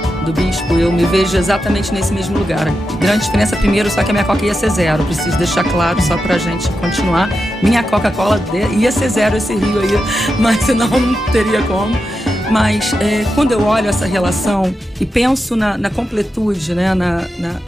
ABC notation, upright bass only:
X:1
M:4/4
L:1/8
Q:"Swing" 1/4=181
K:D
V:1 name="Upright bass" clef=bass
A,,, z E,,, z F,,, z B,,, z | A,,, z C,, z F,, z E,, z | D,, z A,, z F,, z B,, z | A,, z E,, z D,, z B,,, z |
A,,, z G,,, z F,,, z ^G,,, z | A,,, z B,,, z C,, z E,, z | D,, z F,, z A,, z F,, z | D,, z A,,, z F,,, z G,,, z |
A,,, z B,,, z C,, z D,, z | A,, z F,, z G,, z E,, z | D,, z A,, z F,, z E,, z |]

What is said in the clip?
do bispo, eu me vejo exatamente nesse mesmo lugar. Grande diferença, primeiro, só que a minha coca ia ser zero. Preciso deixar claro, só pra gente continuar. Minha Coca-Cola ia ser zero esse rio aí, mas senão não teria como. Mas é, quando eu olho essa relação e penso na, na completude, né, na, na,